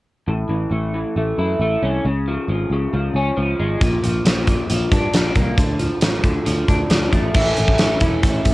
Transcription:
0.28 A1 A2
0.49 A1 E3
0.71 A1 A3
0.94 E3
1.16 A1 A3
1.38 F#2 E4
1.59 A1 A3
1.82 C2 C#4
2.05 C#2 C#3
2.28 F3
2.48 G#1 F3
2.70 C#2 C#3
2.93 C#2 F3
3.14 C#2 C#4
3.37 C#2 F3
3.59 G#1 G#3
3.81 A#1 A#2, kick, closed hi-hat
4.03 A#1 F3, closed hi-hat
4.25 A#1 F3, snare, closed hi-hat
4.47 A#2, kick, closed hi-hat
4.70 A#1 F3, closed hi-hat
4.92 G2 D4, kick, closed hi-hat
5.14 A#1 F3, snare, closed hi-hat
5.35 C2 A#3, kick, closed hi-hat
5.58 D2 D3, kick, closed hi-hat
5.79 F3, closed hi-hat
6.01 A1 F3, snare, closed hi-hat
6.24 D2 D3, kick, closed hi-hat
6.45 D2 F3, closed hi-hat
6.68 D2 D4, kick, closed hi-hat
6.90 D2 F3, snare, closed hi-hat
7.13 A1 A3, kick, closed hi-hat
7.34 A1 A2 E3 A3 C#4 E4, kick, crash
7.57 A1, closed hi-hat
7.68 kick
7.78 A1 E3 A3 C#4 E4, snare, closed hi-hat
8.00 E1 A3 C#4 E4, kick, closed hi-hat
8.23 A1, kick, closed hi-hat
8.45 A1, kick, closed hi-hat

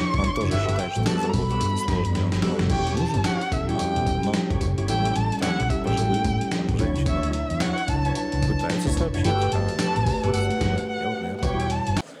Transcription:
Already playing: F#3 D4 E4 C#5
0.00 C#6
0.14 D2 D4 E4 F#4 C#5, kick, closed hi-hat
0.24 kick, closed hi-hat
0.41 F#1 D4 E4 F#4 C#5, closed hi-hat
0.51 G1 F#4 G4 A4 B4 E5, closed hi-hat, tambourine
0.69 G1, closed hi-hat
0.79 G5, closed hi-hat
0.96 A1 G3 B3 F#4 A4, closed hi-hat
1.06 F#4 G4 A4 B4 A5, snare, closed hi-hat, tambourine
1.23 G3 B3 F#4 A4, closed hi-hat
1.29 A#5
1.33 B1 B5, kick, open hi-hat, tambourine
1.50 F#4 G4 A4 B4, closed hi-hat
1.61 G2, closed hi-hat, tambourine
1.78 closed hi-hat
1.88 G2, kick, snare, closed hi-hat, tambourine
2.05 F#2, closed hi-hat
2.15 G2, snare, closed hi-hat
2.32 G1, snare, closed hi-hat
2.42 G3 B3 F#4 G4 A4 B4, snare, open hi-hat
2.59 F#1, snare, closed hi-hat
2.69 E1 C#4 E4 F#4 G4 C#5 G5, kick, closed hi-hat, crash, tambourine
2.77 G4
2.87 closed hi-hat
2.97 A5, closed hi-hat
3.14 G1, closed hi-hat
3.24 E4 F#4 G4 C#5 F#5, snare, closed hi-hat, tambourine
3.41 closed hi-hat
3.51 E1 F#3 C#4 E4 A4 E5, kick, closed hi-hat, tambourine
3.68 G3 C#4 E4 F#4 G4 C#5 G5, closed hi-hat
3.76 G4, muted fingered electric bass stroke, closed hi-hat, tambourine
3.96 E1, closed hi-hat
4.06 kick, closed hi-hat, tambourine
4.23 closed hi-hat
4.33 snare, closed hi-hat, tambourine
4.50 G1 E4 F#4 G4 C#5, kick, closed hi-hat
4.61 F#1, kick, closed hi-hat, tambourine
4.77 G1 E4 F#4 G4 C#5, closed hi-hat
4.88 A1 G3 C#4 E4 G4 A4 C#5 G5, closed hi-hat, tambourine
5.05 closed hi-hat
5.16 A1 A5, closed hi-hat
5.32 closed hi-hat
5.42 E4 G4 A4 C#5 F#5, snare, closed hi-hat, tambourine
5.60 B1, closed hi-hat
5.70 G3 C#4 E4 G4 E5, kick, closed hi-hat, tambourine
5.87 A1 G3 C#4 E4 G4 A4 C#5 G5, closed hi-hat
5.97 A1, closed hi-hat, tambourine
6.14 closed hi-hat
6.24 A2, kick, closed hi-hat, tambourine
6.41 closed hi-hat
6.51 snare, closed hi-hat, tambourine
6.69 A1, kick, closed hi-hat
6.79 D2 F#3 D4 E4 F#4 C#5, kick, closed hi-hat, tambourine
6.96 C#2, closed hi-hat
7.06 D2 D4 E4 F#4 C#5 E5, kick, closed hi-hat, tambourine
7.23 closed hi-hat
7.33 E5, closed hi-hat
7.50 E2, closed hi-hat
7.60 D4 E4 F#4 C#5 F#5, snare, closed hi-hat, tambourine
7.78 closed hi-hat
7.88 C#2 F#3 D4 E4 C#5 A5, kick, closed hi-hat, tambourine
8.04 F#3 D4 E4 F#4 B4 C#5, closed hi-hat
8.12 C#5, closed hi-hat, tambourine
8.16 A5, muted fingered electric bass stroke
8.32 C#2, closed hi-hat
8.42 kick, closed hi-hat, tambourine
8.59 closed hi-hat
8.70 snare, closed hi-hat, tambourine
8.87 D2 D4 E4 F#4 C#5, kick, closed hi-hat
8.97 E1, kick, closed hi-hat, tambourine
9.14 F#1 D4 E4 F#4 C#5, closed hi-hat
9.24 G1 A3 F#4 G4 A4 B4 G5, closed hi-hat, tambourine
9.31 B4
9.42 closed hi-hat
9.52 G1 A5, closed hi-hat
9.69 closed hi-hat
9.79 F#4 G4 A4 B4, snare, closed hi-hat, tambourine
9.96 A1, closed hi-hat
10.06 A3 F#4 G4 B4, kick, open hi-hat, tambourine
10.22 G1 A3 F#4 G4 A4 B4, closed hi-hat
10.34 G1 F#5, closed hi-hat, tambourine
10.50 closed hi-hat
10.61 G2, kick, snare, closed hi-hat, tambourine
10.78 closed hi-hat
10.89 F#5
11.39 G3 E4 F#5, kick, closed hi-hat, tambourine
11.43 E1 F#4 G4 B4 C#5 G5
11.50 C#5
11.60 closed hi-hat
11.70 A5, closed hi-hat
11.87 G1, closed hi-hat
11.97 E4 F#4 G4 C#5, snare, closed hi-hat, tambourine

